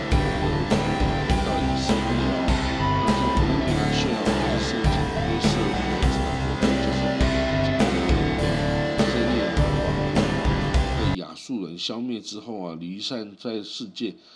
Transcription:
Already playing: D2 A2 D3
0.11 D1 G2 D3 G3 G5, kick, open hi-hat
0.42 D1 A5
0.70 D1 G2 D3 G3 G5, snare, open hi-hat
1.00 D1 G2 D3 G3, kick
1.29 C2 C3 G3 C4, kick, open hi-hat
1.60 C2
1.88 C2 C3 G3 C4, snare, open hi-hat
2.18 C3 G3 C4
2.47 C2 C3 G3 C4 A5, kick, crash
2.78 G1 B5
3.06 C2 C3 G3 C4 B5, snare, open hi-hat
3.36 D1 D2 A2 D3 A5, kick
3.61 E5
3.67 D1 D2 A2 D3 F#5, open hi-hat
4.00 A5
4.12 snare
4.25 C2 D2 A2 D3, snare, open hi-hat
4.56 D2 A2 D3
4.84 D1 G2 D3 G3 G5, kick, open hi-hat
5.15 D1 F#5
5.43 D1 G2 D3 G3, snare, open hi-hat
5.73 B1 G2 D3 G3
5.89 snare
6.02 C2 C3 G3 C4, kick, open hi-hat
6.33 C2
6.61 C2 C3 G3 C4 D5, snare, open hi-hat
6.91 C3 G3 C4
7.21 C2 C3 G3 C4 E5, kick, crash
7.51 G1
7.78 C2 C3 G3 C4 F#5, snare, open hi-hat
8.09 D1 D2 A2 D3, kick
8.38 D1 D2 A2 D3 D5, open hi-hat
8.97 C2 D2 A2 D3, snare, open hi-hat
9.27 D2 A2 D3
9.57 D1 G2 D3 G3, kick, open hi-hat
9.85 D1
10.15 D1 G2 D3 G3, snare, open hi-hat
10.45 D1 G2 D3 G3, kick
10.60 snare
10.74 C2 C3 G3 C4, kick, open hi-hat
11.03 F#1

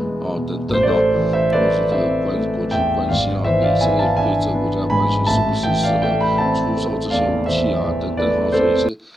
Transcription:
Already playing: B2 E3 G#3 B3
0.36 B2
0.70 A1 C5
0.83 D5
0.88 A4 C5
1.15 E3
1.33 C5 E5
1.53 A3 B4 D5
1.92 C4 C5 E5
2.34 A3
2.71 E2 E5 G5
3.09 G#1 D5 F5
3.44 E3 C5 E5
3.62 D5 F5
3.81 B3 E5 G#5
3.99 F5 A5
4.17 D4 E5 G#5
4.55 B3
4.90 G#2 G#5 B5
5.27 A1 E5 A5
5.63 E3 E5 G5
5.83 D5 F5
6.02 A3 E5 G5
6.21 G5 B5
6.38 C4 E5 A5
6.77 A3
7.10 E2 D5 F5
7.46 E3 C5 E5
7.84 E2
8.17 A3 B4 D5
8.52 C4 A4 C5

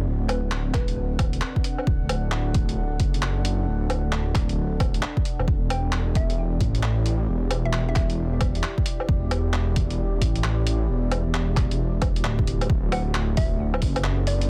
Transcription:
Already playing: C4 D4 A4 F#5
0.07 D1
0.28 B4, closed hi-hat, low woodblock
0.43 D1
0.51 clap
0.74 B4, kick, clap, closed hi-hat
0.88 closed hi-hat
1.19 kick, closed hi-hat, low woodblock
1.33 closed hi-hat
1.41 clap
1.56 kick
1.64 closed hi-hat
1.78 low woodblock
1.87 D1 D5, kick
2.09 closed hi-hat, low woodblock
2.32 clap
2.54 kick, closed hi-hat
2.69 closed hi-hat
3.00 F#1, kick, closed hi-hat
3.14 closed hi-hat
3.22 clap
3.45 closed hi-hat
3.68 D1
3.90 closed hi-hat, low woodblock
4.04 D1
4.12 clap
4.35 kick, clap, closed hi-hat
4.49 closed hi-hat
4.80 D1, kick, closed hi-hat, low woodblock
4.94 closed hi-hat
5.02 clap
5.17 kick
5.25 closed hi-hat
5.39 E1, low woodblock
5.48 E1 E4 G4, kick
5.70 G5, closed hi-hat, low woodblock
5.92 clap
6.15 E5, kick, closed hi-hat
6.30 closed hi-hat
6.61 A1, kick, closed hi-hat
6.75 closed hi-hat
6.83 clap
7.06 closed hi-hat
7.29 E1
7.51 closed hi-hat, low woodblock
7.65 E1 E5
7.73 E5, clap
7.89 E5
7.96 E5, kick, clap, closed hi-hat
8.10 closed hi-hat
8.41 kick, closed hi-hat, low woodblock
8.55 closed hi-hat
8.63 clap
8.78 kick
8.86 closed hi-hat
9.00 low woodblock
9.09 E1, kick
9.31 closed hi-hat, low woodblock
9.53 clap
9.76 kick, closed hi-hat
9.90 closed hi-hat
10.21 A1, kick, closed hi-hat
10.36 closed hi-hat
10.44 clap
10.67 closed hi-hat
10.89 E1
11.12 closed hi-hat, low woodblock
11.26 E1
11.34 clap
11.57 kick, clap, closed hi-hat
11.71 closed hi-hat
12.02 kick, closed hi-hat, low woodblock
12.16 closed hi-hat
12.24 D1, clap
12.39 kick
12.47 closed hi-hat
12.61 closed hi-hat, low woodblock
12.69 D1 C4 D4 A4 F#5, kick
12.92 F#5, open hi-hat, low woodblock
13.15 clap
13.37 E5, kick, open hi-hat
13.74 low woodblock
13.82 F#1, kick, open hi-hat
13.96 closed hi-hat, low woodblock
14.04 clap
14.27 D5, open hi-hat
14.41 closed hi-hat

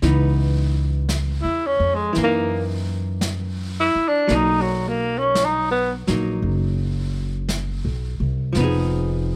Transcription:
0.02 C#2 E3 B3 D#4, brush sweep, snare
1.09 brush sweep, snare, hi-hat pedal
1.42 E2 E4
1.66 C#4
1.80 F2
1.95 G#3
2.13 F#2 E3, brush sweep, snare
2.18 A#3
2.23 A#3 D#4
3.21 brush sweep, snare, hi-hat pedal
3.80 E4
3.96 muted upright bass stroke
4.08 D4
4.27 B1 F#3 A#3, brush sweep, snare
4.32 D#4
4.61 F#3
4.88 A#3
5.19 C#4
5.35 brush sweep, snare, hi-hat pedal
5.44 D#4
5.71 B3
6.07 A#1 F#3 A#3 D#4, snare
6.42 F#1, brush sweep
7.49 brush sweep, snare, hi-hat pedal
7.85 B1
8.20 C2
8.53 F1 F3, brush sweep, snare
8.57 B3 D#4
8.64 G#4

